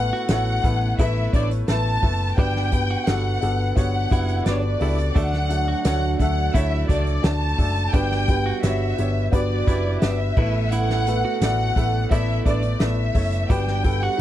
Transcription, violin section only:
Already playing: F#5
0.29 F#5
0.99 E5
1.34 D5
1.69 A5
2.38 G5
3.08 F#5
3.77 F#5
4.47 D5
4.53 C#5
4.61 D5
5.16 F#5
5.85 F#5
6.20 F#5
6.56 E5
6.90 D5
7.24 A5
7.93 G5
8.64 E5
9.34 D5
10.02 E5
10.73 F#5
11.42 F#5
12.12 E5
12.47 D5
12.81 E5
13.51 G5
14.03 F#5

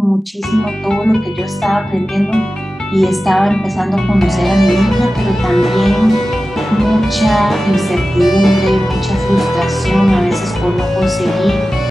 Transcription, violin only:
4.45 D5
4.91 B4
5.15 A4
5.39 B4
6.10 B4
6.80 B4
7.04 D5
7.51 D5
8.21 D5
8.66 B4
8.90 A4
9.12 B4
9.82 B4
10.54 A4
10.78 C#5
11.26 C#5
11.72 D5

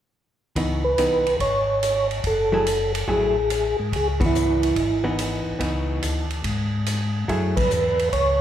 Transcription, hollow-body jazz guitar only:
0.56 E3 B3 D#4
0.98 E3 B3 D#4
2.52 F#3 A3 E4 G#4
3.08 F#3 A3 E4 G#4
4.20 E3 B3
5.04 E3 B3 D#4
5.59 E3 B3 D#4
7.28 F#3 A3 E4 G#4

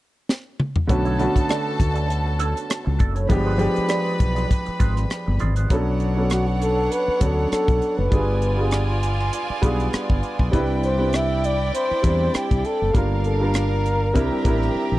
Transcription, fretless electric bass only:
0.90 B1
1.36 muted fretless electric bass stroke
1.80 D2
2.87 C#2
3.00 F#1
3.30 G1
3.78 muted fretless electric bass stroke
4.21 B1
4.68 muted fretless electric bass stroke
4.81 G#1
5.27 G1
5.42 G#1
5.71 B1
7.08 muted fretless electric bass stroke
7.22 D2
7.52 muted fretless electric bass stroke
7.69 B1
7.98 F#1
8.12 G1
9.50 muted fretless electric bass stroke
9.63 B1
9.93 muted fretless electric bass stroke
10.10 G1
10.40 B1
10.54 C2
11.91 muted fretless electric bass stroke
12.04 E2
12.35 muted fretless electric bass stroke
12.51 C2
12.81 F#1
12.95 G1
14.16 C2
14.45 A1
14.75 muted fretless electric bass stroke
14.91 A#1

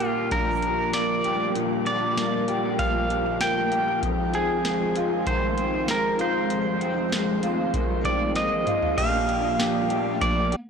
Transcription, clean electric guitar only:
Already playing: A#2 A#3 D4
0.00 G4
0.32 F3
0.63 D4
0.93 A#3
1.24 G4
1.55 A#2
1.86 D4
2.17 A#3
2.48 G4
2.79 F3
3.10 D4
3.41 A#3
3.72 G4
4.03 F2
4.34 C4
4.65 G#3
4.96 F4
5.27 D#3
5.58 C4
5.89 G#3
6.19 F4
6.50 F2
6.82 C4
7.13 G#3
7.43 F4
7.74 D#3
8.05 C4
8.36 G#3
8.67 F4
8.97 A#2 G4
9.29 D4
9.59 G4
9.90 D4
10.22 F3
10.52 G4

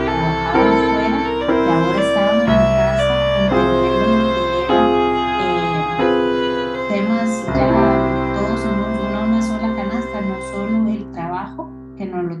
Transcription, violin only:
0.07 A4
1.25 A#4
1.41 D5
1.50 C5
1.98 D5
2.49 E5
2.99 D5
3.53 C5
4.70 G#4
6.00 B4
6.74 C5
7.50 C5

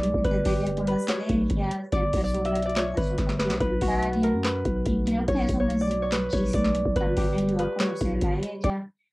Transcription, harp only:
Already playing: B4 D5
0.25 B4
0.46 G4
0.88 B4
1.09 C#5
1.92 D5
2.24 D5
2.45 E5
2.66 D5
2.77 C#5
2.97 B4
3.39 B4
3.60 B4
3.82 F#4
4.24 A#4
4.44 B4
5.28 C#5
5.60 C#5
5.81 D5
6.02 C#5
6.12 B4
6.33 C#5
6.54 D5
6.96 B4
7.17 G4
7.59 B4
7.80 C#5
8.64 D5

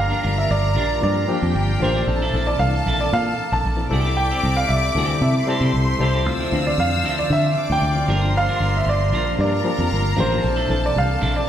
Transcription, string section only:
Already playing: A#4 A#5
1.30 G4 G5
2.06 A4 A5
3.90 D5 D6
5.47 C5 C6
6.25 F5 E6
7.56 D5 D6
8.08 C5 C6
9.39 A#4 A#5
10.42 A4 A5

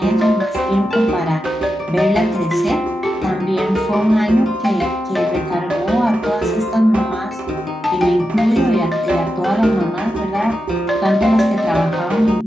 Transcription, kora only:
Already playing: C4 D#4 A4 D5
0.02 F3
0.19 F4
0.54 C4
0.90 A5
1.08 D#3
1.26 D#4
1.45 D#4
1.61 D#4
1.80 D5
1.97 D#4
2.16 F3
2.33 F4
2.69 C4
3.05 A4
3.21 D#3
3.40 D#4
3.58 D#4
3.75 D#4
3.92 D5
4.10 D#4
4.28 F3
4.46 F4
4.81 C4
5.17 A4
5.35 D#3
5.52 D#4
5.71 D#4
5.89 D#4
6.06 D5
6.25 D#4
6.42 F3
6.60 F4
6.96 C4
7.31 A4
7.49 D#3
7.67 D#4
7.84 D#4
8.01 D#4
8.20 D5
8.37 D#4
8.56 F3
8.74 F4
9.09 C4
9.45 A4
9.63 D#3
9.80 D#4
9.99 D#4
10.16 D#4
10.34 D5
10.52 D#4
10.69 F3
10.87 F4
11.22 C4
11.57 A4
11.76 D#3
11.92 D#4
12.10 D#4
12.28 D#4

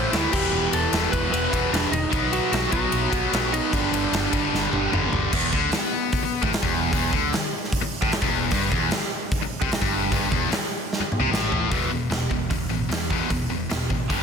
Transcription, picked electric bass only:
0.13 D2
0.34 E1
0.53 E1
0.73 E1
0.93 E1
1.13 E1
1.33 E1
1.53 E1
1.71 E1
1.91 E1
2.13 B1
2.52 B1
2.73 B1
2.93 B1
3.13 B1
3.33 B1
3.73 G1
3.92 G1
4.12 G1
4.33 G1
4.53 G1
4.73 G1
4.94 G1
5.12 G1
5.33 E1
5.52 D2
5.73 muted picked electric bass stroke
6.22 muted picked electric bass stroke
6.42 A1
6.52 muted picked electric bass stroke
6.63 E1
6.93 E1
7.13 D2
7.33 muted picked electric bass stroke
7.82 muted picked electric bass stroke
8.02 A1
8.12 muted picked electric bass stroke
8.22 E1
8.52 G1
8.71 E1
8.93 muted picked electric bass stroke
9.42 muted picked electric bass stroke
9.62 C2
9.71 muted picked electric bass stroke
9.82 G1
10.12 G1
10.32 E1
10.50 muted picked electric bass stroke
11.00 muted picked electric bass stroke
11.20 C2
11.30 A1
11.72 E1
11.89 E1
12.09 E1
12.31 E1
12.51 E1
12.70 A1
12.90 E2
13.30 E1
13.50 E1
13.70 E1
13.91 A1
14.11 G1

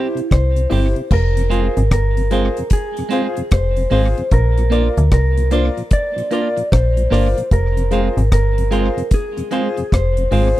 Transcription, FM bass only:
0.32 C2
0.72 G1
1.11 F1
1.77 G#1
1.92 G1
3.52 F1
3.92 G#1
4.32 A#1
4.98 D2
5.12 C2
6.73 A#1
7.12 G1
7.52 F1
8.17 G#1
8.32 G1
9.93 F1
10.32 G#1

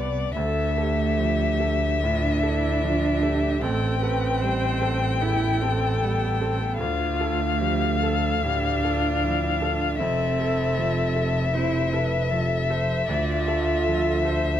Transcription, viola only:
0.36 A4
0.78 G4
2.02 F4
2.43 E4
2.82 F4
3.22 G4
3.61 A4
4.00 B4
4.41 C5
5.21 A4
6.79 F4
7.58 G4
8.00 A4
8.43 G4
8.83 F4
9.24 E4
9.62 F4
10.02 A4
11.54 C5
11.93 B4
12.31 A4
12.70 C5
13.07 D5
13.87 A4
14.24 C5

